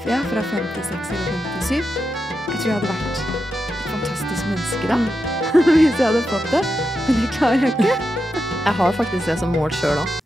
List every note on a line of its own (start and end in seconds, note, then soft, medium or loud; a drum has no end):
0.00 0.19 E2 loud
0.05 0.22 G3 medium
0.05 0.22 C4 medium
0.05 0.22 E4 medium
0.05 0.27 B4 loud
0.05 0.40 C5 medium
0.05 high conga soft
0.22 1.04 E2 medium
0.22 0.57 E3 medium
0.22 0.56 G3 medium
0.22 0.57 C4 medium
0.22 0.57 E4 medium
0.22 0.41 G4 medium
0.22 cowbell medium
0.22 high conga medium
0.40 0.74 E4 medium
0.40 0.62 F#4 medium
0.40 cowbell medium
0.40 high conga medium
0.57 1.08 B2 medium
0.57 1.09 D3 medium
0.57 1.09 G3 medium
0.57 1.09 B3 medium
0.57 1.08 E4 medium
0.57 0.77 G4 medium
0.57 cowbell loud
0.57 high conga soft
0.57 claves medium
0.75 0.92 B3 medium
0.75 0.96 B3 medium
0.75 cowbell medium
0.75 high conga soft
0.92 1.09 D4 medium
0.92 1.12 D4 medium
0.92 cowbell medium
0.92 high conga medium
1.09 1.58 B1 medium
1.09 1.26 D3 soft
1.09 1.26 G3 medium
1.09 1.26 B3 medium
1.09 1.43 B3 loud
1.09 1.26 E4 medium
1.09 1.30 F#4 loud
1.09 high conga soft
1.27 1.65 G4 medium
1.27 muted nylon-string guitar stroke medium
1.27 cowbell loud
1.27 high conga soft
1.27 low conga medium
1.27 claves medium
1.44 1.60 D3 medium
1.44 1.61 G3 medium
1.44 1.61 B3 medium
1.44 1.61 D4 medium
1.44 1.61 E4 medium
1.44 high conga soft
1.61 2.42 D2 loud
1.61 1.94 D3 medium
1.61 1.96 G3 soft
1.61 1.96 B3 medium
1.61 1.95 E4 medium
1.61 1.96 E4 medium
1.61 1.81 D5 medium
1.61 cowbell medium
1.61 high conga medium
1.79 2.00 B4 loud
1.79 high conga soft
1.79 claves medium
1.95 2.47 D3 medium
1.95 2.47 A3 medium
1.95 2.13 C4 medium
1.95 2.47 C4 medium
1.95 2.46 F#4 medium
1.95 2.14 C5 medium
1.95 cowbell loud
1.95 high conga soft
2.13 2.47 A4 medium
2.13 2.35 C#5 medium
2.13 high conga soft
2.30 2.48 D5 medium
2.30 cowbell medium
2.30 high conga medium
2.30 claves medium
2.47 2.96 A1 loud
2.47 2.64 A3 medium
2.47 2.64 C4 medium
2.47 2.64 F#4 medium
2.47 2.81 F#4 medium
2.47 2.80 F#5 loud
2.47 cowbell medium
2.47 high bongo medium
2.47 high conga soft
2.59 high bongo medium
2.65 muted nylon-string guitar stroke medium
2.65 cowbell loud
2.65 high conga soft
2.65 claves medium
2.71 low bongo medium
2.82 2.99 A3 medium
2.82 2.99 C4 medium
2.82 2.99 F#4 medium
2.82 3.15 F#4 medium
2.82 3.15 A4 medium
2.82 3.16 C5 medium
2.82 low bongo loud
2.82 high conga medium
2.99 3.80 G1 loud
2.99 3.34 D3 medium
2.99 3.34 A3 medium
2.99 3.34 C4 medium
2.99 3.34 F#4 medium
2.99 cowbell medium
2.99 low conga medium
3.05 low bongo medium
3.17 3.34 F#4 medium
3.17 3.49 G4 medium
3.17 3.50 B4 medium
3.17 cowbell medium
3.17 low conga medium
3.28 low bongo loud
3.34 3.88 G3 medium
3.34 3.87 B3 medium
3.34 3.84 F#4 medium
3.34 cowbell loud
3.34 high conga soft
3.51 3.68 B3 medium
3.51 3.69 B4 medium
3.51 3.72 D5 medium
3.51 cowbell medium
3.51 high conga soft
3.69 3.85 D4 medium
3.69 3.87 G4 medium
3.69 3.89 B4 medium
3.69 cowbell medium
3.69 high conga medium
3.85 4.34 D2 loud
3.85 4.19 B3 loud
3.85 4.02 B3 medium
3.85 4.02 F#4 medium
3.85 4.21 F#4 medium
3.85 4.24 A4 medium
3.85 high conga soft
4.03 muted nylon-string guitar stroke medium
4.03 cowbell loud
4.03 high conga soft
4.03 low conga medium
4.20 4.36 B3 medium
4.20 4.37 D4 medium
4.20 4.55 D4 medium
4.20 4.37 F#4 medium
4.20 4.55 G4 medium
4.20 high conga soft
4.20 low conga medium
4.37 5.18 A1 loud
4.37 4.71 G3 medium
4.37 4.71 B3 medium
4.37 4.71 F#4 medium
4.37 4.72 F#4 medium
4.37 cowbell medium
4.37 high conga medium
4.55 4.89 C4 medium
4.55 4.92 E4 medium
4.55 high conga soft
4.71 5.41 E3 medium
4.71 5.24 G3 medium
4.71 4.89 A3 medium
4.71 5.23 C4 medium
4.71 5.23 E4 medium
4.71 cowbell loud
4.71 high conga soft
4.89 5.07 D4 medium
4.89 5.23 E4 medium
4.89 5.09 F#4 medium
4.89 high conga soft
5.07 5.23 E4 medium
5.07 5.24 G4 loud
5.07 cowbell medium
5.07 high conga medium
5.23 5.72 E2 loud
5.23 5.40 G3 medium
5.23 5.57 C4 medium
5.23 5.40 C4 medium
5.23 5.40 E4 medium
5.23 5.40 G4 loud
5.23 cowbell medium
5.23 high conga soft
5.41 5.46 E4 medium
5.41 5.50 A4 medium
5.41 muted nylon-string guitar stroke medium
5.41 cowbell loud
5.41 high conga soft
5.57 5.74 G3 medium
5.57 5.75 C4 medium
5.57 5.74 E4 medium
5.57 5.92 A4 medium
5.57 5.95 C5 loud
5.57 high conga soft
5.75 6.56 E2 loud
5.75 6.09 E3 medium
5.75 6.08 G3 medium
5.75 6.10 C4 medium
5.75 6.09 E4 medium
5.75 cowbell medium
5.75 high conga medium
5.92 6.26 D4 medium
5.92 6.27 B4 medium
5.92 6.27 D5 loud
5.92 cowbell medium
5.92 high conga medium
6.09 6.60 B2 medium
6.09 6.61 D3 medium
6.09 6.60 G3 medium
6.09 6.60 B3 medium
6.09 6.59 E4 medium
6.09 cowbell loud
6.09 high conga soft
6.27 6.44 G3 loud
6.27 6.43 C5 loud
6.27 6.43 E5 loud
6.27 cowbell medium
6.27 high conga soft
6.44 6.61 B3 medium
6.44 6.60 G4 medium
6.44 6.61 C5 loud
6.44 cowbell medium
6.44 high conga medium
6.61 7.09 B1 loud
6.61 6.77 D3 medium
6.61 6.77 G3 medium
6.61 6.95 G3 medium
6.61 6.77 B3 medium
6.61 6.78 E4 medium
6.61 6.96 G4 medium
6.61 6.98 B4 loud
6.61 high conga soft
6.78 muted nylon-string guitar stroke medium
6.78 cowbell loud
6.78 high conga soft
6.78 low conga medium
6.95 7.11 D3 medium
6.95 7.12 G3 medium
6.95 7.12 B3 medium
6.95 7.13 B3 medium
6.95 7.12 E4 medium
6.95 7.30 E4 medium
6.95 7.32 A4 loud
6.95 high conga soft
6.95 low conga medium
7.12 7.93 D2 loud
7.12 7.46 D3 medium
7.12 7.47 G3 medium
7.12 7.47 B3 medium
7.12 7.47 D4 medium
7.12 7.47 E4 medium
7.12 cowbell medium
7.12 high conga medium
7.30 7.65 D4 medium
7.30 7.64 F#4 loud
7.30 high conga soft
7.47 7.98 D3 medium
7.47 7.98 A3 medium
7.47 7.98 C4 medium
7.47 7.65 F#4 medium
7.47 7.98 F#4 medium
7.47 cowbell loud
7.47 high conga soft
7.64 7.99 C4 medium
7.64 7.69 E4 medium
7.64 7.73 G4 medium
7.64 high conga soft
7.82 7.98 F#4 medium
7.82 7.98 A4 loud
7.82 cowbell medium
7.82 high conga medium
7.99 8.47 A1 medium
7.99 8.33 A3 medium
7.99 8.15 A3 medium
7.99 8.16 C4 medium
7.99 8.15 F#4 medium
7.99 8.16 F#4 medium
7.99 8.19 A4 loud
7.99 cowbell medium
7.99 high conga soft
8.16 8.33 A4 medium
8.16 8.33 C5 medium
8.16 muted nylon-string guitar stroke medium
8.16 cowbell loud
8.16 high conga soft
8.34 8.50 A3 medium
8.34 8.50 C4 medium
8.34 8.50 F#4 medium
8.34 8.67 F#4 medium
8.34 8.68 F#4 medium
8.34 8.70 A4 medium
8.34 high conga soft
8.51 9.31 G1 loud
8.51 8.85 D3 medium
8.51 8.84 A3 soft
8.51 8.85 C4 medium
8.51 8.85 F#4 medium
8.51 cowbell medium
8.51 high conga medium
8.68 9.02 G4 medium
8.68 9.04 B4 medium
8.68 9.02 F#5 medium
8.68 cowbell medium
8.68 high conga medium
8.85 9.39 G3 medium
8.85 9.38 B3 medium
8.85 9.35 F#4 medium
8.85 cowbell loud
8.85 high conga soft
8.85 claves medium
9.02 9.19 B3 loud
9.02 9.19 B4 medium
9.02 9.19 D5 medium
9.02 cowbell medium
9.02 high conga soft
9.19 9.36 D4 medium
9.19 9.35 G4 medium
9.19 9.36 B4 medium
9.19 cowbell medium
9.19 high conga medium
9.36 9.85 B1 loud
9.36 9.70 B3 medium
9.36 9.53 B3 medium
9.36 9.53 F#4 medium
9.36 high conga soft
9.54 muted nylon-string guitar stroke medium
9.54 cowbell loud
9.54 high conga soft
9.54 low conga medium
9.54 claves medium
9.71 9.88 B3 medium
9.71 9.88 D4 medium
9.71 9.88 F#4 medium
9.71 10.03 G4 medium
9.71 10.04 B4 loud
9.71 high conga soft
9.71 low conga medium
9.89 10.20 A1 loud
9.89 10.20 G3 medium
9.89 10.20 B3 medium
9.89 10.20 F#4 medium
9.89 cowbell medium
9.89 high conga medium
10.06 10.20 A4 medium
10.06 10.20 C5 loud
10.06 high conga soft
10.06 claves medium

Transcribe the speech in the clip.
ja, fra 56 eller 57. Jeg tror jeg hadde vært et fantastisk menneske da. Mm. Hvis jeg hadde fått det. Men det klarer jeg ikke. Jeg har faktisk det som mål sjøl òg.